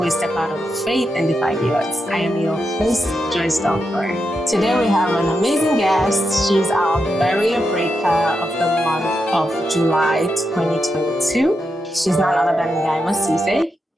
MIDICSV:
0, 0, Header, 1, 5, 480
1, 0, Start_track
1, 0, Key_signature, -2, "minor"
1, 0, Tempo, 502934
1, 51, Time_signature, 3, 2, 24, 8
1, 3889, Tempo, 497100
1, 5811, Key_signature, -1, "minor"
1, 9649, Tempo, 511509
1, 13013, End_track
2, 0, Start_track
2, 0, Title_t, "Violin"
2, 0, Program_c, 0, 40
2, 48, Note_on_c, 0, 74, 70
2, 289, Note_on_c, 0, 72, 67
2, 303, Note_off_c, 0, 74, 0
2, 526, Note_off_c, 0, 72, 0
2, 531, Note_on_c, 0, 70, 57
2, 770, Note_off_c, 0, 70, 0
2, 776, Note_on_c, 0, 72, 64
2, 1012, Note_off_c, 0, 72, 0
2, 1019, Note_on_c, 0, 74, 74
2, 1257, Note_on_c, 0, 75, 62
2, 1271, Note_off_c, 0, 74, 0
2, 1490, Note_on_c, 0, 77, 74
2, 1504, Note_off_c, 0, 75, 0
2, 1721, Note_off_c, 0, 77, 0
2, 1727, Note_on_c, 0, 79, 76
2, 1803, Note_off_c, 0, 79, 0
2, 1968, Note_on_c, 0, 74, 66
2, 2091, Note_on_c, 0, 75, 62
2, 2105, Note_off_c, 0, 74, 0
2, 2334, Note_on_c, 0, 77, 74
2, 2348, Note_off_c, 0, 75, 0
2, 2435, Note_off_c, 0, 77, 0
2, 2441, Note_on_c, 0, 79, 75
2, 2680, Note_on_c, 0, 75, 65
2, 2694, Note_off_c, 0, 79, 0
2, 2907, Note_off_c, 0, 75, 0
2, 2912, Note_on_c, 0, 72, 85
2, 3164, Note_on_c, 0, 70, 67
2, 3179, Note_off_c, 0, 72, 0
2, 3395, Note_off_c, 0, 70, 0
2, 3401, Note_on_c, 0, 69, 71
2, 3636, Note_on_c, 0, 70, 67
2, 3651, Note_off_c, 0, 69, 0
2, 3873, Note_off_c, 0, 70, 0
2, 3878, Note_on_c, 0, 72, 83
2, 4128, Note_on_c, 0, 74, 72
2, 4143, Note_off_c, 0, 72, 0
2, 4356, Note_off_c, 0, 74, 0
2, 4361, Note_on_c, 0, 75, 91
2, 4603, Note_on_c, 0, 77, 86
2, 4617, Note_off_c, 0, 75, 0
2, 4838, Note_off_c, 0, 77, 0
2, 4843, Note_on_c, 0, 70, 84
2, 4951, Note_off_c, 0, 70, 0
2, 4957, Note_on_c, 0, 72, 68
2, 5200, Note_off_c, 0, 72, 0
2, 5216, Note_on_c, 0, 74, 78
2, 5325, Note_on_c, 0, 75, 88
2, 5339, Note_off_c, 0, 74, 0
2, 5799, Note_off_c, 0, 75, 0
2, 5805, Note_on_c, 0, 74, 84
2, 5882, Note_off_c, 0, 74, 0
2, 6044, Note_on_c, 0, 72, 91
2, 6274, Note_on_c, 0, 70, 80
2, 6289, Note_off_c, 0, 72, 0
2, 6512, Note_off_c, 0, 70, 0
2, 6518, Note_on_c, 0, 72, 84
2, 6762, Note_on_c, 0, 74, 84
2, 6776, Note_off_c, 0, 72, 0
2, 6994, Note_on_c, 0, 76, 74
2, 7009, Note_off_c, 0, 74, 0
2, 7235, Note_off_c, 0, 76, 0
2, 7241, Note_on_c, 0, 77, 89
2, 7468, Note_on_c, 0, 76, 89
2, 7482, Note_off_c, 0, 77, 0
2, 7710, Note_off_c, 0, 76, 0
2, 7716, Note_on_c, 0, 74, 88
2, 7948, Note_on_c, 0, 76, 86
2, 7962, Note_off_c, 0, 74, 0
2, 8174, Note_off_c, 0, 76, 0
2, 8180, Note_on_c, 0, 77, 95
2, 8423, Note_on_c, 0, 80, 89
2, 8437, Note_off_c, 0, 77, 0
2, 8659, Note_off_c, 0, 80, 0
2, 8665, Note_on_c, 0, 81, 93
2, 8901, Note_off_c, 0, 81, 0
2, 8907, Note_on_c, 0, 79, 77
2, 8984, Note_off_c, 0, 79, 0
2, 9151, Note_on_c, 0, 77, 79
2, 9260, Note_off_c, 0, 77, 0
2, 9265, Note_on_c, 0, 76, 69
2, 9513, Note_off_c, 0, 76, 0
2, 9524, Note_on_c, 0, 74, 68
2, 9573, Note_off_c, 0, 74, 0
2, 9630, Note_on_c, 0, 73, 78
2, 9705, Note_off_c, 0, 73, 0
2, 9876, Note_on_c, 0, 76, 64
2, 9951, Note_off_c, 0, 76, 0
2, 10120, Note_on_c, 0, 74, 81
2, 11315, Note_off_c, 0, 74, 0
2, 12060, Note_on_c, 0, 69, 67
2, 12502, Note_off_c, 0, 69, 0
2, 12547, Note_on_c, 0, 67, 72
2, 13013, Note_off_c, 0, 67, 0
2, 13013, End_track
3, 0, Start_track
3, 0, Title_t, "Flute"
3, 0, Program_c, 1, 73
3, 47, Note_on_c, 1, 70, 60
3, 534, Note_on_c, 1, 67, 57
3, 549, Note_off_c, 1, 70, 0
3, 1492, Note_on_c, 1, 62, 51
3, 1506, Note_off_c, 1, 67, 0
3, 1972, Note_on_c, 1, 67, 51
3, 1987, Note_off_c, 1, 62, 0
3, 2438, Note_off_c, 1, 67, 0
3, 2444, Note_on_c, 1, 65, 59
3, 2918, Note_off_c, 1, 65, 0
3, 2928, Note_on_c, 1, 63, 62
3, 3410, Note_on_c, 1, 67, 58
3, 3424, Note_off_c, 1, 63, 0
3, 3889, Note_on_c, 1, 65, 65
3, 3904, Note_off_c, 1, 67, 0
3, 4366, Note_off_c, 1, 65, 0
3, 4372, Note_on_c, 1, 63, 65
3, 4842, Note_off_c, 1, 63, 0
3, 4847, Note_on_c, 1, 67, 64
3, 5331, Note_on_c, 1, 63, 63
3, 5345, Note_off_c, 1, 67, 0
3, 5560, Note_off_c, 1, 63, 0
3, 5566, Note_on_c, 1, 67, 67
3, 6943, Note_off_c, 1, 67, 0
3, 7238, Note_on_c, 1, 65, 73
3, 8641, Note_off_c, 1, 65, 0
3, 8680, Note_on_c, 1, 64, 64
3, 9160, Note_on_c, 1, 67, 75
3, 9175, Note_off_c, 1, 64, 0
3, 10132, Note_on_c, 1, 65, 59
3, 10146, Note_off_c, 1, 67, 0
3, 11346, Note_off_c, 1, 65, 0
3, 11585, Note_on_c, 1, 74, 85
3, 11710, Note_on_c, 1, 77, 75
3, 11724, Note_off_c, 1, 74, 0
3, 11946, Note_off_c, 1, 77, 0
3, 11955, Note_on_c, 1, 76, 75
3, 12071, Note_on_c, 1, 77, 82
3, 12085, Note_off_c, 1, 76, 0
3, 12180, Note_off_c, 1, 77, 0
3, 12185, Note_on_c, 1, 79, 79
3, 12424, Note_on_c, 1, 81, 73
3, 12438, Note_off_c, 1, 79, 0
3, 12538, Note_on_c, 1, 79, 80
3, 12552, Note_off_c, 1, 81, 0
3, 12667, Note_on_c, 1, 77, 74
3, 12681, Note_off_c, 1, 79, 0
3, 12897, Note_off_c, 1, 77, 0
3, 12909, Note_on_c, 1, 76, 74
3, 13013, Note_off_c, 1, 76, 0
3, 13013, End_track
4, 0, Start_track
4, 0, Title_t, "Harpsichord"
4, 0, Program_c, 2, 6
4, 2, Note_on_c, 2, 62, 35
4, 17, Note_on_c, 2, 67, 37
4, 30, Note_on_c, 2, 70, 37
4, 42, Note_on_c, 2, 43, 41
4, 493, Note_off_c, 2, 43, 0
4, 534, Note_on_c, 2, 45, 44
4, 978, Note_off_c, 2, 45, 0
4, 1011, Note_on_c, 2, 48, 46
4, 1434, Note_off_c, 2, 62, 0
4, 1442, Note_off_c, 2, 67, 0
4, 1448, Note_off_c, 2, 70, 0
4, 1450, Note_on_c, 2, 62, 40
4, 1455, Note_off_c, 2, 48, 0
4, 1462, Note_on_c, 2, 67, 36
4, 1479, Note_on_c, 2, 70, 39
4, 1491, Note_on_c, 2, 46, 45
4, 1933, Note_off_c, 2, 46, 0
4, 1970, Note_on_c, 2, 43, 43
4, 2413, Note_off_c, 2, 43, 0
4, 2449, Note_on_c, 2, 41, 50
4, 2871, Note_off_c, 2, 62, 0
4, 2877, Note_off_c, 2, 67, 0
4, 2885, Note_off_c, 2, 70, 0
4, 2889, Note_on_c, 2, 58, 44
4, 2892, Note_off_c, 2, 41, 0
4, 2900, Note_on_c, 2, 67, 41
4, 2917, Note_on_c, 2, 70, 39
4, 2929, Note_on_c, 2, 39, 42
4, 3372, Note_off_c, 2, 39, 0
4, 3418, Note_on_c, 2, 43, 51
4, 3839, Note_off_c, 2, 58, 0
4, 3854, Note_off_c, 2, 43, 0
4, 3893, Note_on_c, 2, 41, 50
4, 4316, Note_off_c, 2, 67, 0
4, 4324, Note_off_c, 2, 70, 0
4, 4326, Note_on_c, 2, 58, 43
4, 4334, Note_off_c, 2, 41, 0
4, 4337, Note_on_c, 2, 67, 42
4, 4352, Note_on_c, 2, 70, 44
4, 4368, Note_on_c, 2, 43, 48
4, 4812, Note_off_c, 2, 43, 0
4, 4856, Note_on_c, 2, 46, 56
4, 5296, Note_off_c, 2, 46, 0
4, 5331, Note_on_c, 2, 45, 60
4, 5750, Note_off_c, 2, 58, 0
4, 5756, Note_off_c, 2, 67, 0
4, 5763, Note_off_c, 2, 70, 0
4, 5765, Note_on_c, 2, 58, 48
4, 5772, Note_off_c, 2, 45, 0
4, 5780, Note_on_c, 2, 67, 46
4, 5794, Note_on_c, 2, 70, 47
4, 5806, Note_on_c, 2, 43, 51
4, 6246, Note_off_c, 2, 43, 0
4, 6291, Note_on_c, 2, 45, 57
4, 6725, Note_off_c, 2, 45, 0
4, 6761, Note_on_c, 2, 41, 57
4, 7179, Note_off_c, 2, 58, 0
4, 7186, Note_off_c, 2, 67, 0
4, 7193, Note_off_c, 2, 70, 0
4, 7196, Note_on_c, 2, 59, 46
4, 7201, Note_off_c, 2, 41, 0
4, 7209, Note_on_c, 2, 62, 47
4, 7223, Note_on_c, 2, 74, 44
4, 7241, Note_on_c, 2, 44, 48
4, 7681, Note_off_c, 2, 44, 0
4, 7715, Note_on_c, 2, 45, 58
4, 8159, Note_off_c, 2, 45, 0
4, 8191, Note_on_c, 2, 47, 55
4, 8620, Note_off_c, 2, 59, 0
4, 8627, Note_off_c, 2, 62, 0
4, 8632, Note_on_c, 2, 57, 50
4, 8634, Note_off_c, 2, 74, 0
4, 8638, Note_off_c, 2, 47, 0
4, 8647, Note_on_c, 2, 64, 50
4, 8660, Note_on_c, 2, 73, 43
4, 8676, Note_on_c, 2, 45, 56
4, 9116, Note_on_c, 2, 62, 47
4, 9123, Note_off_c, 2, 45, 0
4, 9125, Note_off_c, 2, 57, 0
4, 9130, Note_on_c, 2, 74, 50
4, 9132, Note_off_c, 2, 64, 0
4, 9139, Note_off_c, 2, 73, 0
4, 9159, Note_on_c, 2, 46, 48
4, 9600, Note_on_c, 2, 64, 43
4, 9608, Note_off_c, 2, 46, 0
4, 9610, Note_off_c, 2, 62, 0
4, 9612, Note_on_c, 2, 67, 42
4, 9617, Note_off_c, 2, 74, 0
4, 9629, Note_on_c, 2, 69, 42
4, 9644, Note_on_c, 2, 45, 44
4, 10084, Note_on_c, 2, 62, 36
4, 10091, Note_off_c, 2, 45, 0
4, 10092, Note_off_c, 2, 64, 0
4, 10098, Note_off_c, 2, 67, 0
4, 10098, Note_on_c, 2, 65, 40
4, 10102, Note_off_c, 2, 69, 0
4, 10113, Note_on_c, 2, 69, 39
4, 10126, Note_on_c, 2, 50, 39
4, 10579, Note_off_c, 2, 50, 0
4, 10615, Note_on_c, 2, 48, 43
4, 11064, Note_off_c, 2, 48, 0
4, 11103, Note_on_c, 2, 52, 41
4, 11525, Note_off_c, 2, 62, 0
4, 11532, Note_off_c, 2, 65, 0
4, 11540, Note_off_c, 2, 69, 0
4, 11549, Note_off_c, 2, 52, 0
4, 11550, Note_on_c, 2, 62, 43
4, 11560, Note_on_c, 2, 65, 45
4, 11576, Note_on_c, 2, 69, 40
4, 11588, Note_on_c, 2, 50, 53
4, 12026, Note_off_c, 2, 50, 0
4, 12067, Note_on_c, 2, 46, 57
4, 12502, Note_off_c, 2, 46, 0
4, 12540, Note_on_c, 2, 43, 55
4, 12953, Note_off_c, 2, 62, 0
4, 12958, Note_off_c, 2, 65, 0
4, 12966, Note_off_c, 2, 69, 0
4, 12968, Note_on_c, 2, 62, 47
4, 12973, Note_off_c, 2, 43, 0
4, 12984, Note_on_c, 2, 65, 43
4, 13013, Note_off_c, 2, 62, 0
4, 13013, Note_off_c, 2, 65, 0
4, 13013, End_track
5, 0, Start_track
5, 0, Title_t, "Bassoon"
5, 0, Program_c, 3, 70
5, 50, Note_on_c, 3, 43, 58
5, 534, Note_on_c, 3, 45, 47
5, 549, Note_off_c, 3, 43, 0
5, 1012, Note_off_c, 3, 45, 0
5, 1018, Note_on_c, 3, 48, 61
5, 1487, Note_off_c, 3, 48, 0
5, 1491, Note_on_c, 3, 46, 60
5, 1962, Note_off_c, 3, 46, 0
5, 1973, Note_on_c, 3, 43, 53
5, 2451, Note_on_c, 3, 41, 64
5, 2465, Note_off_c, 3, 43, 0
5, 2930, Note_on_c, 3, 39, 69
5, 2944, Note_off_c, 3, 41, 0
5, 3408, Note_on_c, 3, 43, 56
5, 3422, Note_off_c, 3, 39, 0
5, 3747, Note_off_c, 3, 43, 0
5, 3890, Note_on_c, 3, 41, 60
5, 4374, Note_on_c, 3, 43, 68
5, 4388, Note_off_c, 3, 41, 0
5, 4853, Note_off_c, 3, 43, 0
5, 4858, Note_on_c, 3, 46, 57
5, 5326, Note_off_c, 3, 46, 0
5, 5335, Note_on_c, 3, 45, 71
5, 5803, Note_off_c, 3, 45, 0
5, 5816, Note_on_c, 3, 43, 71
5, 6256, Note_off_c, 3, 43, 0
5, 6289, Note_on_c, 3, 45, 66
5, 6753, Note_off_c, 3, 45, 0
5, 6760, Note_on_c, 3, 41, 70
5, 7229, Note_off_c, 3, 41, 0
5, 7237, Note_on_c, 3, 44, 78
5, 7709, Note_off_c, 3, 44, 0
5, 7715, Note_on_c, 3, 45, 61
5, 8188, Note_off_c, 3, 45, 0
5, 8198, Note_on_c, 3, 47, 65
5, 8680, Note_on_c, 3, 45, 74
5, 8694, Note_off_c, 3, 47, 0
5, 9159, Note_on_c, 3, 46, 61
5, 9173, Note_off_c, 3, 45, 0
5, 9648, Note_on_c, 3, 45, 59
5, 9662, Note_off_c, 3, 46, 0
5, 10125, Note_off_c, 3, 45, 0
5, 10131, Note_on_c, 3, 50, 65
5, 10618, Note_on_c, 3, 48, 54
5, 10632, Note_off_c, 3, 50, 0
5, 11103, Note_on_c, 3, 52, 54
5, 11117, Note_off_c, 3, 48, 0
5, 11444, Note_off_c, 3, 52, 0
5, 11587, Note_on_c, 3, 50, 73
5, 12064, Note_on_c, 3, 46, 65
5, 12078, Note_off_c, 3, 50, 0
5, 12534, Note_off_c, 3, 46, 0
5, 12540, Note_on_c, 3, 43, 68
5, 13000, Note_off_c, 3, 43, 0
5, 13013, End_track
0, 0, End_of_file